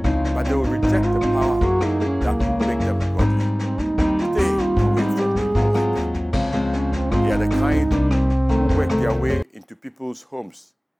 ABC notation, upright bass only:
X:1
M:4/4
L:1/8
Q:1/4=153
K:Dblyd
V:1 name="Upright bass" clef=bass
D,,3 A,,, A,,,2 A,,,2 | _G,,3 D,, D,,2 G,,2 | A,,3 E,, E,,2 E,,2 | A,,3 E,, A,,2 E,,2 |
D,,4 A,,, A,,,2 D,, | C,,4 F,, C,,2 F,, |]